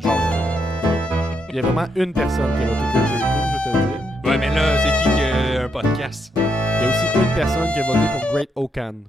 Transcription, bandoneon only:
\new Staff \with { instrumentName = "Bandoneon" } { \time 4/4 \key d \dorian \tempo 4 = 114 <c' e' a'>4. <c' e' a'>8 <b e' gis'>8 r8 <b e' gis'>8 r8 | <d' f' a'>4. <d' f' a'>8 <c' e' g'>8 r8 <c' e' g'>8 r8 | <cis' g' a'>4. <cis' g' a'>8 <d' fis' a'>8 r8 <d' fis' a'>8 r8 | <cis' g' a'>4. <cis' g' a'>8 <d' f' a'>8 r8 <d' f' a'>8 r8 | }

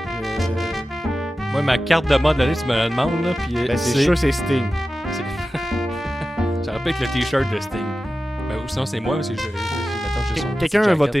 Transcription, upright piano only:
\new Staff \with { instrumentName = "Upright piano" } { \time 4/4 \key c \minor \tempo 4 = 180 r4 <bes d' f'>8 r4. <bes d' aes'>8 r8 | r4 <aes c' ees'>8 r4. <aes c' ees'>8 r8 | r4 <bes d' f'>8 r4. <bes d' aes'>8 r8 | r4 <c' ees' g'>8 r4. <c' ees' g'>8 r8 |
r4 <bes d' f'>8 r4. <bes d' f'>8 r8 | r4 <c' ees' g'>8 r4. <c' ees' f'>8 r8 | r4 <c' ees' g'>8 r4. <c' ees' f'>8 r8 | r4 <c' f' aes'>8 r4. <c' f' aes'>8 r8 | }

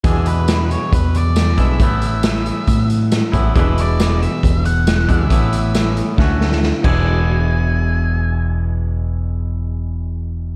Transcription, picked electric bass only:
\new Staff \with { instrumentName = "Picked electric bass" } { \clef bass \time 4/4 \key e \mixolydian \tempo 4 = 137 e,2 e,4. b,,8 | a,,2 a,4. a,,8 | e,,2 e,,4. e,8 | a,,2 d,4. e,,8~ |
e,,1~ | e,,1 | }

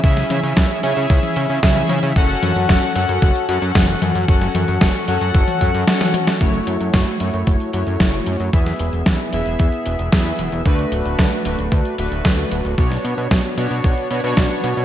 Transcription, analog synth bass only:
\new Staff \with { instrumentName = "Analog synth bass" } { \clef bass \time 4/4 \key fis \minor \tempo 4 = 113 cis,8 cis16 cis16 cis,16 r16 cis16 cis16 cis,16 r16 cis16 cis16 cis,8 cis16 cis16 | fis,,8 fis,16 fis,16 fis,,16 r16 fis,16 fis,16 fis,,16 r16 fis,16 fis,16 fis,,8 fis,16 fis,16 | fis,,8 fis,16 fis,16 fis,,16 r16 fis,16 fis,16 fis,,16 r16 fis,16 fis,16 r4 | fis,,8 fis,16 fis,16 fis,,16 r16 fis,16 fis,16 fis,,16 r16 fis,16 fis,16 fis,,8 fis,16 fis,16 |
e,8 e,,16 e,,16 e,16 r16 e,,16 e,,16 e,16 r16 e,,16 e,,16 e,8 e,,16 e,,16 | d,8 d,,16 d,,16 d,16 r16 d,,16 d,,16 d,16 r16 d,,16 d,,16 d,8 d,,16 d,,16 | b,,8 b,16 b,16 b,,16 r16 b,16 b,16 b,,16 r16 b,16 b,16 b,,16 r16 b,16 b,16 | }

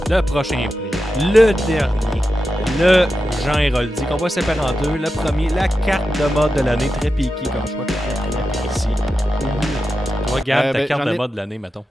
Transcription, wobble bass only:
\new Staff \with { instrumentName = "Wobble bass" } { \clef bass \time 4/4 \key gis \minor \tempo 4 = 138 r4 b,,8 r8 gis,,4 gis,,8 b,,8 | gis,,8 gis,,4 gis,,8. gis,,8. gis,,4 | r4 b,,8 r8 ais,,8 gis,,8. r8 gis,,16 | gis,,8 gis,,4 gis,,8. gis,,8. gis,,4 |
r4 b,,8 r8 gis,,4 gis,,8 b,,8 | gis,,8 gis,,4 gis,,8. gis,,8. gis,,4 | }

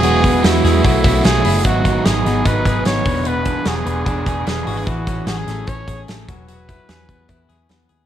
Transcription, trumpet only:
\new Staff \with { instrumentName = "Trumpet" } { \time 4/4 \key e \major \tempo 4 = 149 gis'4 e'2 gis'4 | fis'4 gis'4 b'4 cis''4 | b'4 gis'2 gis'4 | fis'4 gis'4 cis''4 r8 b'8~ |
b'2. r4 | }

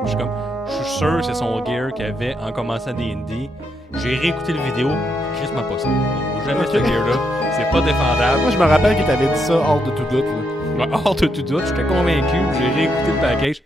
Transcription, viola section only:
\new Staff \with { instrumentName = "Viola section" } { \time 6/8 \key cis \minor \tempo 4. = 63 r4 e'8 r4 d'8 | r4 dis'8 r4 dis'8 | r4 <gis e'>8 r4 <gis e'>8 | r4 <gis dis'>8 r4 <gis dis'>8 |
r4 <gis e'>8 r4 <a dis'>8 | r4 <gis dis'>8 r4 <gis dis'>8 | <e e'>16 <gis cis'>16 <e e'>16 <gis cis'>16 <e e'>16 <gis cis'>16 <e e'>16 <gis cis'>16 <e e'>16 <gis cis'>16 <e e'>16 <gis cis'>16 | }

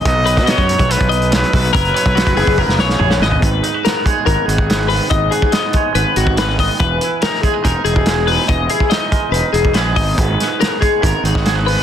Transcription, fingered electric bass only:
\new Staff \with { instrumentName = "Fingered electric bass" } { \clef bass \time 4/4 \key gis \minor \tempo 4 = 142 b,,8. b,8 fis,8 b,,8 b,,4~ b,,16 b,,8 | fis,,8 r16 b,,8 fis,,16 fis,,16 fis,,8 fis,,16 b,,8 ais,,8 gis,,8 | gis,,8 r4. gis,,16 r16 gis,,4. | gis,,8 r4. gis,,16 r16 gis,,4. |
e,,8 r4. e,,16 r16 e,,4. | e,,8 r4. e,,16 r16 e,,8 ais,,8 gis,,8 | gis,,8 r4. gis,,16 r16 gis,,4. | }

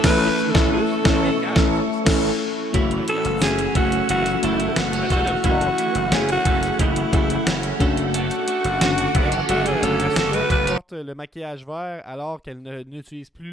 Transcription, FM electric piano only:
\new Staff \with { instrumentName = "FM electric piano" } { \time 4/4 \key fis \minor \tempo 4 = 89 <a cis' e' a'>8 r16 <a cis' e' a'>8 r16 <a cis' e' a'>8 r16 <a cis' e' a'>8 r16 <a cis' e' a'>8 r8 | <a cis' e' fis'>8. r16 <a cis' e' fis'>4~ <a cis' e' fis'>16 r16 <a cis' e' fis'>4~ <a cis' e' fis'>16 r16 | <a cis' e' fis'>8. r16 <a cis' e' gis'>4~ <a cis' e' gis'>16 r16 <a cis' e' gis'>4 <a cis' d' fis'>8~ | <a cis' d' fis'>8. r16 <d a cis' fis'>4~ <d a cis' fis'>16 r16 <d a cis' fis'>4~ <d a cis' fis'>16 r16 | }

